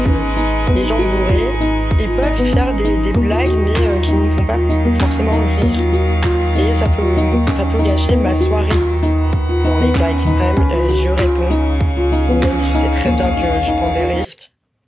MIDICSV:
0, 0, Header, 1, 6, 480
1, 0, Start_track
1, 0, Key_signature, -6, "minor"
1, 0, Tempo, 618557
1, 526, Time_signature, 4, 2, 24, 8
1, 11057, End_track
2, 0, Start_track
2, 0, Title_t, "Felt piano"
2, 0, Program_c, 0, 0
2, 49, Note_on_c, 0, 61, 76
2, 204, Note_off_c, 0, 61, 0
2, 283, Note_on_c, 0, 63, 72
2, 440, Note_off_c, 0, 63, 0
2, 526, Note_on_c, 0, 59, 88
2, 604, Note_off_c, 0, 59, 0
2, 646, Note_on_c, 0, 63, 70
2, 724, Note_off_c, 0, 63, 0
2, 766, Note_on_c, 0, 66, 75
2, 922, Note_off_c, 0, 66, 0
2, 1007, Note_on_c, 0, 65, 78
2, 1162, Note_off_c, 0, 65, 0
2, 1245, Note_on_c, 0, 63, 75
2, 1401, Note_off_c, 0, 63, 0
2, 1604, Note_on_c, 0, 65, 61
2, 1683, Note_off_c, 0, 65, 0
2, 1725, Note_on_c, 0, 63, 71
2, 1804, Note_off_c, 0, 63, 0
2, 1848, Note_on_c, 0, 59, 72
2, 1925, Note_off_c, 0, 59, 0
2, 1968, Note_on_c, 0, 61, 76
2, 2123, Note_off_c, 0, 61, 0
2, 2207, Note_on_c, 0, 63, 70
2, 2363, Note_off_c, 0, 63, 0
2, 2449, Note_on_c, 0, 58, 86
2, 2526, Note_off_c, 0, 58, 0
2, 2570, Note_on_c, 0, 65, 69
2, 2647, Note_off_c, 0, 65, 0
2, 2684, Note_on_c, 0, 66, 73
2, 2841, Note_off_c, 0, 66, 0
2, 2930, Note_on_c, 0, 65, 87
2, 3085, Note_off_c, 0, 65, 0
2, 3168, Note_on_c, 0, 63, 69
2, 3323, Note_off_c, 0, 63, 0
2, 3521, Note_on_c, 0, 65, 66
2, 3600, Note_off_c, 0, 65, 0
2, 3642, Note_on_c, 0, 63, 71
2, 3721, Note_off_c, 0, 63, 0
2, 3762, Note_on_c, 0, 58, 71
2, 3841, Note_off_c, 0, 58, 0
2, 3882, Note_on_c, 0, 61, 76
2, 4039, Note_off_c, 0, 61, 0
2, 4122, Note_on_c, 0, 63, 75
2, 4279, Note_off_c, 0, 63, 0
2, 4359, Note_on_c, 0, 58, 88
2, 4439, Note_off_c, 0, 58, 0
2, 4479, Note_on_c, 0, 65, 71
2, 4559, Note_off_c, 0, 65, 0
2, 4598, Note_on_c, 0, 66, 71
2, 4757, Note_off_c, 0, 66, 0
2, 4842, Note_on_c, 0, 65, 84
2, 4999, Note_off_c, 0, 65, 0
2, 5082, Note_on_c, 0, 63, 69
2, 5239, Note_off_c, 0, 63, 0
2, 5444, Note_on_c, 0, 65, 65
2, 5522, Note_off_c, 0, 65, 0
2, 5564, Note_on_c, 0, 63, 77
2, 5642, Note_off_c, 0, 63, 0
2, 5685, Note_on_c, 0, 58, 75
2, 5763, Note_off_c, 0, 58, 0
2, 5803, Note_on_c, 0, 61, 77
2, 5960, Note_off_c, 0, 61, 0
2, 6045, Note_on_c, 0, 63, 76
2, 6201, Note_off_c, 0, 63, 0
2, 6280, Note_on_c, 0, 59, 89
2, 6360, Note_off_c, 0, 59, 0
2, 6403, Note_on_c, 0, 63, 67
2, 6482, Note_off_c, 0, 63, 0
2, 6522, Note_on_c, 0, 66, 73
2, 6679, Note_off_c, 0, 66, 0
2, 6763, Note_on_c, 0, 65, 86
2, 6920, Note_off_c, 0, 65, 0
2, 7005, Note_on_c, 0, 63, 75
2, 7161, Note_off_c, 0, 63, 0
2, 7365, Note_on_c, 0, 65, 64
2, 7443, Note_off_c, 0, 65, 0
2, 7485, Note_on_c, 0, 63, 76
2, 7563, Note_off_c, 0, 63, 0
2, 7605, Note_on_c, 0, 59, 76
2, 7683, Note_off_c, 0, 59, 0
2, 7725, Note_on_c, 0, 61, 83
2, 7881, Note_off_c, 0, 61, 0
2, 7966, Note_on_c, 0, 63, 73
2, 8122, Note_off_c, 0, 63, 0
2, 8205, Note_on_c, 0, 61, 94
2, 8283, Note_off_c, 0, 61, 0
2, 8327, Note_on_c, 0, 65, 69
2, 8405, Note_off_c, 0, 65, 0
2, 8448, Note_on_c, 0, 66, 75
2, 8603, Note_off_c, 0, 66, 0
2, 8687, Note_on_c, 0, 65, 87
2, 8842, Note_off_c, 0, 65, 0
2, 8928, Note_on_c, 0, 63, 75
2, 9083, Note_off_c, 0, 63, 0
2, 9287, Note_on_c, 0, 65, 71
2, 9365, Note_off_c, 0, 65, 0
2, 9405, Note_on_c, 0, 63, 71
2, 9483, Note_off_c, 0, 63, 0
2, 9530, Note_on_c, 0, 59, 76
2, 9607, Note_off_c, 0, 59, 0
2, 9648, Note_on_c, 0, 61, 83
2, 9803, Note_off_c, 0, 61, 0
2, 9891, Note_on_c, 0, 63, 80
2, 10045, Note_off_c, 0, 63, 0
2, 10129, Note_on_c, 0, 58, 69
2, 10284, Note_off_c, 0, 58, 0
2, 10370, Note_on_c, 0, 63, 59
2, 10525, Note_off_c, 0, 63, 0
2, 10612, Note_on_c, 0, 63, 66
2, 10766, Note_off_c, 0, 63, 0
2, 10848, Note_on_c, 0, 65, 59
2, 10925, Note_off_c, 0, 65, 0
2, 10968, Note_on_c, 0, 63, 51
2, 11045, Note_off_c, 0, 63, 0
2, 11057, End_track
3, 0, Start_track
3, 0, Title_t, "String quartet"
3, 0, Program_c, 1, 48
3, 0, Note_on_c, 1, 56, 81
3, 0, Note_on_c, 1, 63, 80
3, 0, Note_on_c, 1, 71, 62
3, 0, Note_on_c, 1, 80, 70
3, 2444, Note_off_c, 1, 71, 0
3, 2446, Note_on_c, 1, 51, 71
3, 2449, Note_off_c, 1, 56, 0
3, 2449, Note_off_c, 1, 80, 0
3, 2837, Note_on_c, 1, 54, 80
3, 3558, Note_on_c, 1, 77, 67
3, 6286, Note_off_c, 1, 77, 0
3, 7053, Note_off_c, 1, 54, 0
3, 7139, Note_on_c, 1, 78, 75
3, 7140, Note_on_c, 1, 71, 73
3, 8201, Note_off_c, 1, 78, 0
3, 8206, Note_off_c, 1, 51, 0
3, 8208, Note_on_c, 1, 49, 77
3, 8822, Note_on_c, 1, 61, 84
3, 8969, Note_off_c, 1, 71, 0
3, 8972, Note_off_c, 1, 63, 0
3, 9070, Note_on_c, 1, 68, 70
3, 9070, Note_on_c, 1, 77, 79
3, 10127, Note_off_c, 1, 49, 0
3, 10131, Note_on_c, 1, 51, 58
3, 10445, Note_on_c, 1, 63, 57
3, 11057, Note_off_c, 1, 51, 0
3, 11057, Note_off_c, 1, 61, 0
3, 11057, Note_off_c, 1, 63, 0
3, 11057, Note_off_c, 1, 68, 0
3, 11057, Note_off_c, 1, 77, 0
3, 11057, End_track
4, 0, Start_track
4, 0, Title_t, "Analog synth bass"
4, 0, Program_c, 2, 38
4, 0, Note_on_c, 2, 32, 81
4, 2421, Note_off_c, 2, 32, 0
4, 2441, Note_on_c, 2, 39, 84
4, 6260, Note_off_c, 2, 39, 0
4, 6278, Note_on_c, 2, 39, 86
4, 8178, Note_off_c, 2, 39, 0
4, 8201, Note_on_c, 2, 37, 85
4, 10100, Note_off_c, 2, 37, 0
4, 10127, Note_on_c, 2, 39, 75
4, 11057, Note_off_c, 2, 39, 0
4, 11057, End_track
5, 0, Start_track
5, 0, Title_t, "Impact"
5, 0, Program_c, 3, 103
5, 10125, Note_on_c, 3, 60, 56
5, 11057, Note_off_c, 3, 60, 0
5, 11057, End_track
6, 0, Start_track
6, 0, Title_t, "Drums"
6, 42, Note_on_c, 9, 36, 103
6, 120, Note_off_c, 9, 36, 0
6, 287, Note_on_c, 9, 42, 62
6, 365, Note_off_c, 9, 42, 0
6, 523, Note_on_c, 9, 36, 97
6, 600, Note_off_c, 9, 36, 0
6, 770, Note_on_c, 9, 42, 63
6, 847, Note_off_c, 9, 42, 0
6, 1002, Note_on_c, 9, 36, 96
6, 1080, Note_off_c, 9, 36, 0
6, 1246, Note_on_c, 9, 42, 72
6, 1323, Note_off_c, 9, 42, 0
6, 1482, Note_on_c, 9, 36, 99
6, 1560, Note_off_c, 9, 36, 0
6, 1723, Note_on_c, 9, 42, 59
6, 1800, Note_off_c, 9, 42, 0
6, 1963, Note_on_c, 9, 36, 107
6, 2040, Note_off_c, 9, 36, 0
6, 2205, Note_on_c, 9, 42, 67
6, 2283, Note_off_c, 9, 42, 0
6, 2441, Note_on_c, 9, 36, 91
6, 2518, Note_off_c, 9, 36, 0
6, 2681, Note_on_c, 9, 42, 72
6, 2759, Note_off_c, 9, 42, 0
6, 2918, Note_on_c, 9, 39, 83
6, 2921, Note_on_c, 9, 36, 93
6, 2996, Note_off_c, 9, 39, 0
6, 2998, Note_off_c, 9, 36, 0
6, 3162, Note_on_c, 9, 42, 70
6, 3240, Note_off_c, 9, 42, 0
6, 3400, Note_on_c, 9, 36, 102
6, 3477, Note_off_c, 9, 36, 0
6, 3645, Note_on_c, 9, 42, 64
6, 3723, Note_off_c, 9, 42, 0
6, 3880, Note_on_c, 9, 36, 99
6, 3884, Note_on_c, 9, 39, 82
6, 3958, Note_off_c, 9, 36, 0
6, 3962, Note_off_c, 9, 39, 0
6, 4127, Note_on_c, 9, 42, 69
6, 4205, Note_off_c, 9, 42, 0
6, 4361, Note_on_c, 9, 36, 88
6, 4438, Note_off_c, 9, 36, 0
6, 4604, Note_on_c, 9, 42, 66
6, 4682, Note_off_c, 9, 42, 0
6, 4838, Note_on_c, 9, 39, 82
6, 4840, Note_on_c, 9, 36, 91
6, 4916, Note_off_c, 9, 39, 0
6, 4917, Note_off_c, 9, 36, 0
6, 5080, Note_on_c, 9, 42, 65
6, 5157, Note_off_c, 9, 42, 0
6, 5320, Note_on_c, 9, 36, 88
6, 5398, Note_off_c, 9, 36, 0
6, 5565, Note_on_c, 9, 42, 64
6, 5643, Note_off_c, 9, 42, 0
6, 5799, Note_on_c, 9, 36, 103
6, 5804, Note_on_c, 9, 39, 87
6, 5877, Note_off_c, 9, 36, 0
6, 5882, Note_off_c, 9, 39, 0
6, 6044, Note_on_c, 9, 42, 60
6, 6122, Note_off_c, 9, 42, 0
6, 6279, Note_on_c, 9, 36, 89
6, 6356, Note_off_c, 9, 36, 0
6, 6528, Note_on_c, 9, 42, 69
6, 6606, Note_off_c, 9, 42, 0
6, 6759, Note_on_c, 9, 36, 89
6, 6762, Note_on_c, 9, 39, 89
6, 6836, Note_off_c, 9, 36, 0
6, 6840, Note_off_c, 9, 39, 0
6, 7003, Note_on_c, 9, 42, 65
6, 7081, Note_off_c, 9, 42, 0
6, 7239, Note_on_c, 9, 36, 89
6, 7317, Note_off_c, 9, 36, 0
6, 7486, Note_on_c, 9, 42, 56
6, 7563, Note_off_c, 9, 42, 0
6, 7720, Note_on_c, 9, 36, 100
6, 7723, Note_on_c, 9, 39, 93
6, 7798, Note_off_c, 9, 36, 0
6, 7801, Note_off_c, 9, 39, 0
6, 7962, Note_on_c, 9, 42, 65
6, 8040, Note_off_c, 9, 42, 0
6, 8201, Note_on_c, 9, 36, 94
6, 8278, Note_off_c, 9, 36, 0
6, 8447, Note_on_c, 9, 42, 69
6, 8525, Note_off_c, 9, 42, 0
6, 8679, Note_on_c, 9, 39, 78
6, 8680, Note_on_c, 9, 36, 91
6, 8757, Note_off_c, 9, 39, 0
6, 8758, Note_off_c, 9, 36, 0
6, 8927, Note_on_c, 9, 42, 71
6, 9005, Note_off_c, 9, 42, 0
6, 9161, Note_on_c, 9, 36, 96
6, 9239, Note_off_c, 9, 36, 0
6, 9407, Note_on_c, 9, 42, 67
6, 9485, Note_off_c, 9, 42, 0
6, 9643, Note_on_c, 9, 36, 98
6, 9646, Note_on_c, 9, 39, 81
6, 9720, Note_off_c, 9, 36, 0
6, 9724, Note_off_c, 9, 39, 0
6, 9887, Note_on_c, 9, 42, 62
6, 9964, Note_off_c, 9, 42, 0
6, 11057, End_track
0, 0, End_of_file